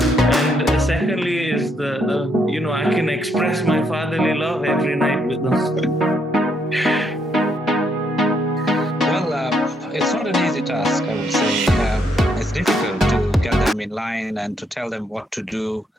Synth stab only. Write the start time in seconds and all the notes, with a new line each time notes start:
0.18 B3 C#4 D#4
0.67 B3 C#4 D#4
1.00 G#3 A#3 F#4
1.52 G#3 A#3 F#4
2.01 G#3 A#3 F#4
2.34 G#3 A#3 F#4
2.85 G#3 A#3 F#4
3.34 G#3 A#3 F#4
3.67 F#3 A#3 D#4
4.18 F#3 A#3 D#4
4.67 F#3 A#3 D#4
5.00 F#3 A#3 D#4
5.51 F#3 A#3 D#4
6.01 F#3 A#3 D#4
6.34 G#3 B3 D#4
6.85 G#3 B3 D#4
7.34 G#3 B3 D#4
7.67 G#3 B3 D#4
8.18 G#3 B3 D#4
8.67 G#3 B3 D#4
9.00 B3 C#4 D#4
9.52 B3 C#4 D#4
10.01 B3 C#4 D#4
10.34 B3 C#4 D#4
10.85 B3 C#4 D#4
11.34 B3 C#4 D#4
11.67 G#3 A#3 F#4
12.18 G#3 A#3 F#4
12.67 G#3 A#3 F#4
13.01 G#3 A#3 F#4
13.52 G#3 A#3 F#4